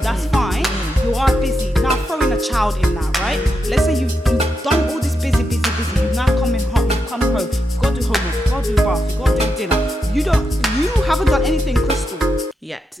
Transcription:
0.02 G#1, shaker
0.20 shaker
0.33 C4 D#4 G#4, kick, closed hi-hat, shaker
0.51 G#1, shaker
0.65 cross-stick, clap, shaker
0.83 shaker
0.96 G1 C5, kick, closed hi-hat, shaker
1.14 shaker
1.27 F1 D#4 F4 G#4 C5, kick, shaker
1.45 shaker
1.59 closed hi-hat, shaker
1.76 G1 D#4 F4 G#4 A#4, kick, shaker
1.90 cross-stick, shaker
2.08 shaker
2.20 F1 D#4 F4 G#4 C5, closed hi-hat, shaker
2.39 shaker
2.52 F1, shaker
2.70 shaker
2.83 D#4 F4 G#4, kick, closed hi-hat, shaker
3.01 G1, shaker
3.15 clap, shaker
3.32 A#4, shaker
3.46 F1, kick, closed hi-hat, shaker
3.64 G#4, shaker
3.77 D#2 A#3 D#4 G4 D#5, kick, shaker
3.95 shaker
4.09 closed hi-hat, shaker
4.26 D#2 A#3 D#4 G4 C5, kick, shaker
4.40 cross-stick, shaker
4.57 shaker
4.71 C#2 A#3 D#4 G4 D#5, cross-stick, closed hi-hat, shaker
4.89 shaker
5.02 D#2, shaker
5.20 shaker
5.33 A#3 D#4 G4, kick, closed hi-hat, shaker
5.51 D#2, shaker
5.65 cross-stick, clap, shaker
5.82 shaker
5.96 C#2 C5, kick, closed hi-hat, shaker
6.14 shaker
6.27 A#1 A#3 C#4 G#4 C5, kick, shaker
6.45 shaker
6.59 closed hi-hat, shaker
6.76 A#1 A#3 C#4 G#4 A#4, kick, shaker
6.90 cross-stick, shaker
7.08 shaker
7.21 G#1 A#3 C#4 G#4 C5, closed hi-hat, shaker
7.39 shaker
7.52 A#1, shaker
7.70 shaker
7.83 A#3 C#4 G#4, kick, closed hi-hat, shaker
8.01 A#1, shaker
8.15 cross-stick, clap, shaker
8.32 A#4, shaker
8.46 G#1, kick, closed hi-hat, shaker
8.64 G#4, shaker
8.77 G#1 C4 D#4 G#4 D#5, kick, shaker
8.95 shaker
9.09 closed hi-hat, shaker
9.26 G#1 C4 D#4 G#4 C5, kick, shaker
9.40 cross-stick, shaker
9.58 shaker
9.71 G1 C4 D#4 G#4 D#5, cross-stick, closed hi-hat, shaker
9.89 shaker
10.02 G#1, shaker
10.20 shaker
10.33 C4 D#4 G#4, kick, closed hi-hat, shaker
10.51 G#1, shaker
10.65 cross-stick, clap, shaker
10.82 shaker
10.96 G1 C5, kick, closed hi-hat, shaker
11.13 shaker
11.27 F1 D#4 F4 G#4 C5, kick, shaker
11.45 shaker
11.58 closed hi-hat, shaker
11.76 G1 D#4 F4 G#4 A#4, kick, shaker
11.90 cross-stick, shaker
12.07 shaker
12.21 F1 D#4 F4 G#4 C5, closed hi-hat, shaker
12.39 shaker

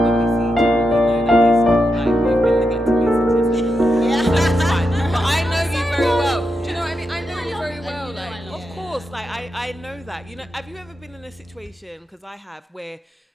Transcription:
Already playing: A#1 A#3 D4 F4 G5
0.56 A#3 D4 F4 F5
0.91 D5
1.29 A#3 D4 F4 F5
1.66 A#1 D5
2.06 A#3 D#4 F#4
2.25 C5
2.43 A#4
2.86 A#3 D#4 F#4
3.06 A4
3.27 A#4
3.79 A#3 D#4 F#4
4.24 A#1 F2 A#4
5.98 F4 A#4 D5

